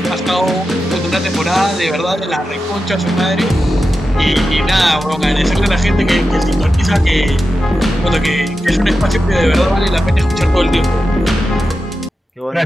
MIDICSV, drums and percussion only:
0, 0, Header, 1, 2, 480
1, 0, Start_track
1, 0, Key_signature, -4, "minor"
1, 0, Tempo, 431655
1, 54, Time_signature, 4, 2, 24, 8
1, 13442, End_track
2, 0, Start_track
2, 0, Title_t, "Drums"
2, 54, Note_on_c, 9, 38, 77
2, 54, Note_on_c, 9, 42, 74
2, 166, Note_off_c, 9, 38, 0
2, 166, Note_off_c, 9, 42, 0
2, 294, Note_on_c, 9, 38, 73
2, 294, Note_on_c, 9, 42, 49
2, 406, Note_off_c, 9, 38, 0
2, 406, Note_off_c, 9, 42, 0
2, 534, Note_on_c, 9, 38, 82
2, 534, Note_on_c, 9, 42, 76
2, 646, Note_off_c, 9, 38, 0
2, 646, Note_off_c, 9, 42, 0
2, 775, Note_on_c, 9, 38, 82
2, 775, Note_on_c, 9, 42, 54
2, 886, Note_off_c, 9, 38, 0
2, 886, Note_off_c, 9, 42, 0
2, 1015, Note_on_c, 9, 38, 84
2, 1015, Note_on_c, 9, 42, 75
2, 1126, Note_off_c, 9, 38, 0
2, 1126, Note_off_c, 9, 42, 0
2, 1255, Note_on_c, 9, 38, 80
2, 1255, Note_on_c, 9, 42, 49
2, 1366, Note_off_c, 9, 38, 0
2, 1366, Note_off_c, 9, 42, 0
2, 1494, Note_on_c, 9, 38, 87
2, 1494, Note_on_c, 9, 42, 75
2, 1606, Note_off_c, 9, 38, 0
2, 1606, Note_off_c, 9, 42, 0
2, 1734, Note_on_c, 9, 38, 89
2, 1734, Note_on_c, 9, 42, 51
2, 1846, Note_off_c, 9, 38, 0
2, 1846, Note_off_c, 9, 42, 0
2, 3415, Note_on_c, 9, 38, 62
2, 3526, Note_off_c, 9, 38, 0
2, 3535, Note_on_c, 9, 38, 66
2, 3646, Note_off_c, 9, 38, 0
2, 3775, Note_on_c, 9, 38, 85
2, 3887, Note_off_c, 9, 38, 0
2, 3895, Note_on_c, 9, 36, 115
2, 3895, Note_on_c, 9, 42, 84
2, 3895, Note_on_c, 9, 49, 107
2, 4006, Note_off_c, 9, 36, 0
2, 4007, Note_off_c, 9, 42, 0
2, 4007, Note_off_c, 9, 49, 0
2, 4255, Note_on_c, 9, 42, 55
2, 4367, Note_off_c, 9, 42, 0
2, 4375, Note_on_c, 9, 42, 88
2, 4486, Note_off_c, 9, 42, 0
2, 4855, Note_on_c, 9, 38, 116
2, 4855, Note_on_c, 9, 42, 81
2, 4966, Note_off_c, 9, 38, 0
2, 4966, Note_off_c, 9, 42, 0
2, 4975, Note_on_c, 9, 37, 51
2, 5086, Note_off_c, 9, 37, 0
2, 5215, Note_on_c, 9, 42, 56
2, 5326, Note_off_c, 9, 42, 0
2, 5335, Note_on_c, 9, 37, 52
2, 5335, Note_on_c, 9, 42, 82
2, 5446, Note_off_c, 9, 37, 0
2, 5446, Note_off_c, 9, 42, 0
2, 5575, Note_on_c, 9, 42, 56
2, 5686, Note_off_c, 9, 42, 0
2, 5695, Note_on_c, 9, 42, 54
2, 5806, Note_off_c, 9, 42, 0
2, 5814, Note_on_c, 9, 42, 83
2, 5925, Note_off_c, 9, 42, 0
2, 6054, Note_on_c, 9, 37, 48
2, 6054, Note_on_c, 9, 38, 63
2, 6165, Note_off_c, 9, 37, 0
2, 6165, Note_off_c, 9, 38, 0
2, 6174, Note_on_c, 9, 42, 54
2, 6286, Note_off_c, 9, 42, 0
2, 6294, Note_on_c, 9, 42, 83
2, 6405, Note_off_c, 9, 42, 0
2, 6775, Note_on_c, 9, 38, 121
2, 6775, Note_on_c, 9, 42, 80
2, 6886, Note_off_c, 9, 38, 0
2, 6886, Note_off_c, 9, 42, 0
2, 6895, Note_on_c, 9, 37, 51
2, 7007, Note_off_c, 9, 37, 0
2, 7135, Note_on_c, 9, 42, 54
2, 7247, Note_off_c, 9, 42, 0
2, 7255, Note_on_c, 9, 42, 78
2, 7366, Note_off_c, 9, 42, 0
2, 7375, Note_on_c, 9, 36, 107
2, 7486, Note_off_c, 9, 36, 0
2, 7495, Note_on_c, 9, 36, 59
2, 7495, Note_on_c, 9, 42, 53
2, 7606, Note_off_c, 9, 36, 0
2, 7606, Note_off_c, 9, 42, 0
2, 7615, Note_on_c, 9, 42, 51
2, 7727, Note_off_c, 9, 42, 0
2, 7735, Note_on_c, 9, 36, 115
2, 7735, Note_on_c, 9, 42, 81
2, 7846, Note_off_c, 9, 36, 0
2, 7846, Note_off_c, 9, 42, 0
2, 8095, Note_on_c, 9, 42, 50
2, 8207, Note_off_c, 9, 42, 0
2, 8215, Note_on_c, 9, 42, 78
2, 8327, Note_off_c, 9, 42, 0
2, 8695, Note_on_c, 9, 38, 125
2, 8695, Note_on_c, 9, 42, 78
2, 8807, Note_off_c, 9, 38, 0
2, 8807, Note_off_c, 9, 42, 0
2, 8816, Note_on_c, 9, 37, 50
2, 8927, Note_off_c, 9, 37, 0
2, 9056, Note_on_c, 9, 42, 53
2, 9167, Note_off_c, 9, 42, 0
2, 9175, Note_on_c, 9, 37, 50
2, 9175, Note_on_c, 9, 42, 78
2, 9287, Note_off_c, 9, 37, 0
2, 9287, Note_off_c, 9, 42, 0
2, 9416, Note_on_c, 9, 42, 50
2, 9527, Note_off_c, 9, 42, 0
2, 9536, Note_on_c, 9, 42, 51
2, 9647, Note_off_c, 9, 42, 0
2, 9656, Note_on_c, 9, 42, 75
2, 9767, Note_off_c, 9, 42, 0
2, 9896, Note_on_c, 9, 37, 50
2, 9896, Note_on_c, 9, 38, 62
2, 10007, Note_off_c, 9, 37, 0
2, 10007, Note_off_c, 9, 38, 0
2, 10016, Note_on_c, 9, 42, 52
2, 10127, Note_off_c, 9, 42, 0
2, 10135, Note_on_c, 9, 42, 82
2, 10247, Note_off_c, 9, 42, 0
2, 10615, Note_on_c, 9, 38, 120
2, 10615, Note_on_c, 9, 42, 75
2, 10726, Note_off_c, 9, 38, 0
2, 10726, Note_off_c, 9, 42, 0
2, 10736, Note_on_c, 9, 37, 50
2, 10847, Note_off_c, 9, 37, 0
2, 10975, Note_on_c, 9, 42, 50
2, 11086, Note_off_c, 9, 42, 0
2, 11095, Note_on_c, 9, 42, 78
2, 11207, Note_off_c, 9, 42, 0
2, 11215, Note_on_c, 9, 36, 106
2, 11326, Note_off_c, 9, 36, 0
2, 11335, Note_on_c, 9, 36, 61
2, 11335, Note_on_c, 9, 42, 49
2, 11446, Note_off_c, 9, 36, 0
2, 11446, Note_off_c, 9, 42, 0
2, 11456, Note_on_c, 9, 42, 49
2, 11567, Note_off_c, 9, 42, 0
2, 11575, Note_on_c, 9, 36, 117
2, 11575, Note_on_c, 9, 42, 76
2, 11686, Note_off_c, 9, 36, 0
2, 11686, Note_off_c, 9, 42, 0
2, 11935, Note_on_c, 9, 42, 50
2, 12047, Note_off_c, 9, 42, 0
2, 12055, Note_on_c, 9, 42, 78
2, 12166, Note_off_c, 9, 42, 0
2, 12535, Note_on_c, 9, 38, 120
2, 12535, Note_on_c, 9, 39, 87
2, 12535, Note_on_c, 9, 42, 76
2, 12646, Note_off_c, 9, 38, 0
2, 12646, Note_off_c, 9, 39, 0
2, 12646, Note_off_c, 9, 42, 0
2, 12655, Note_on_c, 9, 37, 55
2, 12766, Note_off_c, 9, 37, 0
2, 12895, Note_on_c, 9, 42, 49
2, 13006, Note_off_c, 9, 42, 0
2, 13015, Note_on_c, 9, 37, 56
2, 13015, Note_on_c, 9, 42, 77
2, 13126, Note_off_c, 9, 37, 0
2, 13126, Note_off_c, 9, 42, 0
2, 13254, Note_on_c, 9, 42, 52
2, 13366, Note_off_c, 9, 42, 0
2, 13375, Note_on_c, 9, 42, 51
2, 13442, Note_off_c, 9, 42, 0
2, 13442, End_track
0, 0, End_of_file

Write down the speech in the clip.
Ha estado puta, una temporada de verdad de la reconcha a su madre. Y, y nada, bueno, agradecerle a la gente que, que sintoniza, que, puta, que, que es un espacio que de verdad vale la pena escuchar todo el tiempo. Qué bonito.